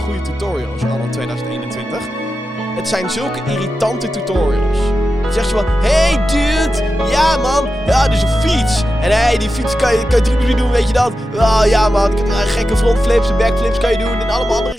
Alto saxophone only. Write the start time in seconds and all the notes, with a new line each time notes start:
4.36 G#4
5.24 B4
5.90 C#5
6.12 E5
6.78 D#5
7.00 C#5
7.66 D#5
7.88 E5
8.54 F#5
8.76 D#5
9.65 C#5
10.09 B4
11.42 G#4
12.30 B4
12.96 C#5
13.84 E5